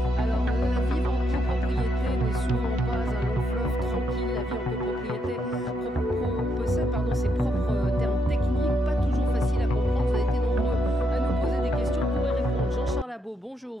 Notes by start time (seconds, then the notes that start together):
Already playing: B1 B3 F#4 B4 E5
0.05 B2
0.19 B2
0.33 F#2
0.47 B2
0.62 F#2
0.76 B2
0.91 B2
1.05 B2
1.34 D2
1.48 F#2
1.63 F#2
1.77 B2
2.06 F#2
2.21 B2
2.35 B2
2.49 B2
2.64 F#2
2.78 B2
2.93 F#2
3.07 B2
3.22 B2
3.36 B2
3.65 D2
3.79 F#2
3.94 F#2
4.08 B2
4.37 B2
4.51 B2
4.66 B2
4.81 B2
5.09 B1 B2
5.24 F#2
5.38 B2
5.52 B2
5.67 B2
5.92 D2 D4 A4
6.10 F#2
6.24 F#2 B4
6.39 B2
6.68 F#2
6.82 A2
6.97 B2
7.11 B2
7.25 F#2
7.39 B2 D5
7.54 F#2
7.69 B2
7.83 B2
7.97 B2
8.26 D2
8.40 F#2
8.55 F#2 D5
8.69 B2
8.98 F#2
9.13 A2
9.28 B2
9.42 B2
9.56 F#2
9.71 B2 B4
9.85 F#2
9.99 B2
10.14 B2
10.28 B2
10.57 D2 E5
10.72 F#2
10.86 F#2
11.01 B2
11.30 F#2
11.44 A2
11.59 B2
11.72 B2 D5
11.87 F#2
12.02 B2 C#5
12.16 F#2
12.30 B2
12.45 B2
12.59 B2 B4
12.88 D2